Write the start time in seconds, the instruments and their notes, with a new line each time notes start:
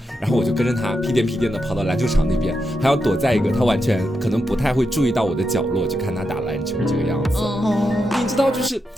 0.27 fm electric piano D#3 A#3 F4, ambient pad F#3 D#4 C#5
0.32 fm electric piano F#4 C#5
3.31 fm electric piano G#2 G#3 A#3, ambient pad G#3 B3 F#4 A#4
3.36 fm electric piano F#4 A#4
3.41 fm electric piano B3
6.79 fm electric piano B2 G#3 C#4, ambient pad D#4 B4
6.84 fm electric piano D#4 B4
7.25 kick, swell
8.13 clap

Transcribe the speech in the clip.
然后我就跟着他屁颠屁颠的跑到篮球场那边，还要躲在一个他完全可能不太会注意到我的角落去看他打篮球这个样子。哦。你知道就是